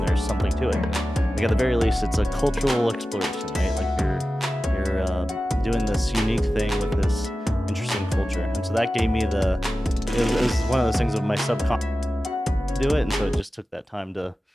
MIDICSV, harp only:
0, 0, Header, 1, 2, 480
1, 0, Start_track
1, 0, Tempo, 434783
1, 82, Time_signature, 4, 2, 24, 8
1, 14796, End_track
2, 0, Start_track
2, 0, Title_t, "Harp"
2, 0, Program_c, 0, 46
2, 0, Note_on_c, 0, 56, 59
2, 0, Note_on_c, 0, 57, 68
2, 0, Note_on_c, 0, 59, 59
2, 0, Note_on_c, 0, 61, 65
2, 0, Note_on_c, 0, 64, 61
2, 0, Note_on_c, 0, 66, 92
2, 0, Note_on_c, 0, 69, 89
2, 0, Note_on_c, 0, 71, 96
2, 0, Note_on_c, 0, 73, 81
2, 82, Note_on_c, 0, 74, 105
2, 91, Note_on_c, 0, 62, 84
2, 137, Note_off_c, 0, 56, 0
2, 149, Note_off_c, 0, 61, 0
2, 149, Note_off_c, 0, 73, 0
2, 322, Note_on_c, 0, 76, 85
2, 327, Note_off_c, 0, 64, 0
2, 331, Note_on_c, 0, 64, 64
2, 862, Note_off_c, 0, 66, 0
2, 1039, Note_off_c, 0, 74, 0
2, 1043, Note_on_c, 0, 74, 88
2, 1048, Note_off_c, 0, 62, 0
2, 1052, Note_on_c, 0, 62, 74
2, 1279, Note_on_c, 0, 73, 90
2, 1287, Note_on_c, 0, 61, 70
2, 1345, Note_off_c, 0, 62, 0
2, 1345, Note_off_c, 0, 74, 0
2, 1516, Note_off_c, 0, 76, 0
2, 1520, Note_on_c, 0, 76, 82
2, 1524, Note_off_c, 0, 64, 0
2, 1528, Note_on_c, 0, 64, 62
2, 1866, Note_off_c, 0, 71, 0
2, 2000, Note_on_c, 0, 78, 108
2, 2008, Note_on_c, 0, 66, 75
2, 2241, Note_on_c, 0, 71, 84
2, 2246, Note_off_c, 0, 59, 0
2, 2250, Note_on_c, 0, 59, 64
2, 2271, Note_off_c, 0, 69, 0
2, 2477, Note_off_c, 0, 73, 0
2, 2482, Note_on_c, 0, 73, 81
2, 2487, Note_off_c, 0, 61, 0
2, 2491, Note_on_c, 0, 61, 68
2, 2959, Note_on_c, 0, 69, 76
2, 2964, Note_off_c, 0, 57, 0
2, 2968, Note_on_c, 0, 57, 61
2, 3422, Note_off_c, 0, 76, 0
2, 3438, Note_off_c, 0, 71, 0
2, 3442, Note_on_c, 0, 71, 81
2, 3447, Note_off_c, 0, 59, 0
2, 3451, Note_on_c, 0, 59, 66
2, 3678, Note_off_c, 0, 69, 0
2, 3682, Note_on_c, 0, 69, 81
2, 3687, Note_off_c, 0, 57, 0
2, 3692, Note_on_c, 0, 57, 65
2, 3775, Note_off_c, 0, 78, 0
2, 3922, Note_on_c, 0, 76, 96
2, 3926, Note_off_c, 0, 64, 0
2, 3930, Note_on_c, 0, 64, 73
2, 4163, Note_on_c, 0, 78, 79
2, 4168, Note_off_c, 0, 66, 0
2, 4172, Note_on_c, 0, 66, 61
2, 4592, Note_off_c, 0, 73, 0
2, 4879, Note_off_c, 0, 76, 0
2, 4883, Note_on_c, 0, 76, 90
2, 4888, Note_off_c, 0, 64, 0
2, 4892, Note_on_c, 0, 64, 69
2, 5124, Note_on_c, 0, 73, 83
2, 5128, Note_off_c, 0, 61, 0
2, 5132, Note_on_c, 0, 61, 64
2, 5356, Note_off_c, 0, 76, 0
2, 5360, Note_on_c, 0, 76, 76
2, 5364, Note_off_c, 0, 64, 0
2, 5369, Note_on_c, 0, 64, 58
2, 5704, Note_off_c, 0, 71, 0
2, 5836, Note_off_c, 0, 78, 0
2, 5841, Note_on_c, 0, 78, 102
2, 5845, Note_off_c, 0, 66, 0
2, 5850, Note_on_c, 0, 66, 87
2, 6083, Note_on_c, 0, 71, 80
2, 6088, Note_off_c, 0, 59, 0
2, 6092, Note_on_c, 0, 59, 60
2, 6107, Note_off_c, 0, 69, 0
2, 6318, Note_off_c, 0, 73, 0
2, 6322, Note_on_c, 0, 73, 77
2, 6326, Note_off_c, 0, 61, 0
2, 6330, Note_on_c, 0, 61, 63
2, 6804, Note_on_c, 0, 68, 73
2, 6813, Note_on_c, 0, 56, 60
2, 6871, Note_off_c, 0, 57, 0
2, 7262, Note_off_c, 0, 76, 0
2, 7279, Note_off_c, 0, 71, 0
2, 7283, Note_on_c, 0, 71, 92
2, 7288, Note_off_c, 0, 59, 0
2, 7292, Note_on_c, 0, 59, 58
2, 7527, Note_on_c, 0, 69, 84
2, 7535, Note_on_c, 0, 57, 67
2, 7593, Note_off_c, 0, 68, 0
2, 7616, Note_off_c, 0, 78, 0
2, 7761, Note_on_c, 0, 74, 99
2, 7769, Note_on_c, 0, 62, 81
2, 7817, Note_off_c, 0, 56, 0
2, 7827, Note_off_c, 0, 61, 0
2, 7827, Note_off_c, 0, 73, 0
2, 8001, Note_on_c, 0, 76, 78
2, 8005, Note_off_c, 0, 64, 0
2, 8010, Note_on_c, 0, 64, 61
2, 8540, Note_off_c, 0, 66, 0
2, 8718, Note_off_c, 0, 74, 0
2, 8723, Note_on_c, 0, 74, 88
2, 8728, Note_off_c, 0, 62, 0
2, 8732, Note_on_c, 0, 62, 73
2, 8959, Note_on_c, 0, 73, 84
2, 8968, Note_on_c, 0, 61, 67
2, 9025, Note_off_c, 0, 62, 0
2, 9025, Note_off_c, 0, 74, 0
2, 9195, Note_off_c, 0, 76, 0
2, 9199, Note_on_c, 0, 76, 82
2, 9203, Note_off_c, 0, 64, 0
2, 9208, Note_on_c, 0, 64, 60
2, 9545, Note_off_c, 0, 71, 0
2, 9680, Note_on_c, 0, 78, 107
2, 9688, Note_on_c, 0, 66, 74
2, 9920, Note_on_c, 0, 71, 80
2, 9924, Note_off_c, 0, 59, 0
2, 9928, Note_on_c, 0, 59, 60
2, 9951, Note_off_c, 0, 69, 0
2, 10157, Note_off_c, 0, 73, 0
2, 10162, Note_on_c, 0, 73, 77
2, 10167, Note_off_c, 0, 61, 0
2, 10172, Note_on_c, 0, 61, 63
2, 10641, Note_on_c, 0, 69, 72
2, 10644, Note_off_c, 0, 57, 0
2, 10648, Note_on_c, 0, 57, 57
2, 11101, Note_off_c, 0, 76, 0
2, 11119, Note_off_c, 0, 71, 0
2, 11123, Note_on_c, 0, 71, 80
2, 11128, Note_off_c, 0, 59, 0
2, 11132, Note_on_c, 0, 59, 68
2, 11360, Note_off_c, 0, 69, 0
2, 11364, Note_on_c, 0, 69, 79
2, 11368, Note_off_c, 0, 57, 0
2, 11372, Note_on_c, 0, 57, 63
2, 11455, Note_off_c, 0, 78, 0
2, 11603, Note_on_c, 0, 76, 94
2, 11608, Note_off_c, 0, 64, 0
2, 11612, Note_on_c, 0, 64, 74
2, 11844, Note_on_c, 0, 78, 81
2, 11849, Note_off_c, 0, 66, 0
2, 11853, Note_on_c, 0, 66, 61
2, 12272, Note_off_c, 0, 73, 0
2, 12559, Note_off_c, 0, 76, 0
2, 12564, Note_on_c, 0, 76, 90
2, 12568, Note_off_c, 0, 64, 0
2, 12573, Note_on_c, 0, 64, 68
2, 12806, Note_on_c, 0, 73, 87
2, 12811, Note_off_c, 0, 61, 0
2, 12815, Note_on_c, 0, 61, 61
2, 13038, Note_off_c, 0, 76, 0
2, 13043, Note_on_c, 0, 76, 78
2, 13048, Note_off_c, 0, 64, 0
2, 13052, Note_on_c, 0, 64, 58
2, 13386, Note_off_c, 0, 71, 0
2, 13519, Note_off_c, 0, 78, 0
2, 13523, Note_on_c, 0, 78, 104
2, 13528, Note_off_c, 0, 66, 0
2, 13532, Note_on_c, 0, 66, 84
2, 13765, Note_on_c, 0, 71, 80
2, 13769, Note_off_c, 0, 59, 0
2, 13773, Note_on_c, 0, 59, 61
2, 13789, Note_off_c, 0, 69, 0
2, 14000, Note_off_c, 0, 73, 0
2, 14004, Note_on_c, 0, 73, 79
2, 14008, Note_off_c, 0, 61, 0
2, 14012, Note_on_c, 0, 61, 64
2, 14485, Note_on_c, 0, 68, 74
2, 14494, Note_on_c, 0, 56, 59
2, 14552, Note_off_c, 0, 57, 0
2, 14796, Note_off_c, 0, 56, 0
2, 14796, Note_off_c, 0, 59, 0
2, 14796, Note_off_c, 0, 61, 0
2, 14796, Note_off_c, 0, 64, 0
2, 14796, Note_off_c, 0, 66, 0
2, 14796, Note_off_c, 0, 68, 0
2, 14796, Note_off_c, 0, 71, 0
2, 14796, Note_off_c, 0, 73, 0
2, 14796, Note_off_c, 0, 76, 0
2, 14796, Note_off_c, 0, 78, 0
2, 14796, End_track
0, 0, End_of_file